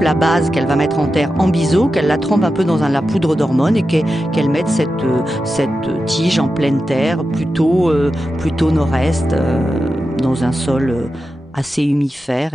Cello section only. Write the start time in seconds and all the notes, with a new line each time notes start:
0.05 E2
0.38 E2
0.71 E2
1.03 E2
1.36 E2
1.69 E2
2.03 E2
2.35 A2
2.68 A2
3.01 A2
3.34 A2
3.67 A2
4.00 A2
4.33 A2
4.66 A2
4.99 A2
5.32 A2
5.65 A2
5.98 A2
6.32 A2
6.65 A2
6.97 A2
7.30 A2
7.63 E2